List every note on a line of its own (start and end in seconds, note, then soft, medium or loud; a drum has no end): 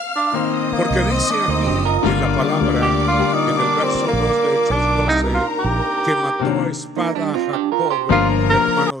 0.00 0.49 F5 medium
0.00 0.49 F6 medium
0.16 0.37 D4 loud
0.32 1.74 D#3 medium
0.32 1.75 A#3 medium
0.32 1.75 C4 medium
0.32 0.74 C4 medium
0.32 1.76 D#4 medium
0.52 2.01 D#5 medium
0.52 2.01 D#6 medium
0.72 1.13 A#3 medium
0.72 muted fingered electric bass stroke soft
0.90 1.20 C2 medium
1.11 1.32 C4 medium
1.30 1.51 D4 medium
1.48 1.68 D2 medium
1.48 1.66 A#3 medium
1.48 1.87 C4 medium
1.48 1.66 D#4 medium
1.67 1.97 F#1 medium
1.67 1.85 D4 medium
1.67 1.85 G4 medium
1.85 2.22 F4 medium
1.85 2.22 A#4 medium
2.03 2.34 G1 loud
2.03 2.57 D3 loud
2.03 2.57 G3 loud
2.03 5.05 G3 medium
2.03 2.58 A#3 medium
2.03 5.05 F4 medium
2.03 2.58 F4 loud
2.03 5.05 A#4 medium
2.03 5.04 D5 medium
2.03 5.04 D6 medium
2.60 3.21 D2 medium
2.60 3.14 D3 medium
2.60 3.14 G3 medium
2.60 3.15 A#3 medium
2.60 3.15 D4 medium
2.82 3.05 G4 loud
3.08 3.34 F4 loud
3.18 4.59 D3 medium
3.18 4.60 G3 medium
3.18 4.60 A#3 medium
3.18 4.61 G4 medium
3.33 3.57 D#4 medium
3.58 3.84 D4 loud
3.83 4.08 C4 medium
3.94 muted fingered electric bass stroke soft
4.08 4.73 A#3 loud
4.13 4.28 A#1 medium
4.70 5.07 B1 medium
4.70 5.08 D4 medium
5.07 5.38 C2 loud
5.07 6.58 C3 medium
5.07 6.57 A#3 medium
5.07 6.57 D4 medium
5.07 6.57 D#4 medium
5.07 5.20 D#4 medium
5.07 6.56 A#4 medium
5.07 6.56 A#5 medium
5.34 5.45 F4 medium
5.59 6.68 G4 medium
5.64 5.79 A#1 medium
6.39 6.59 C3 medium
6.39 6.60 D#3 medium
6.39 6.60 A#3 medium
6.39 6.60 D4 medium
6.96 7.15 A#3 medium
6.96 7.15 D#4 medium
7.15 7.34 G3 medium
7.15 7.34 D4 medium
7.34 7.53 C4 medium
7.34 7.53 F4 medium
7.53 7.72 D4 medium
7.53 7.71 G4 medium
7.72 7.91 F4 medium
7.72 7.90 A#4 medium
7.90 8.27 G4 medium
7.90 8.27 C5 medium
8.09 8.55 G1 loud
8.09 8.90 F3 medium
8.09 8.90 A#3 medium
8.09 8.90 D4 medium
8.09 8.90 F4 medium
8.09 8.28 F4 loud
8.09 8.90 A#4 medium
8.09 8.90 A#4 loud
8.09 8.90 A#5 loud
8.49 8.89 A#4 loud
8.67 muted fingered electric bass stroke soft
8.87 8.90 G#4 loud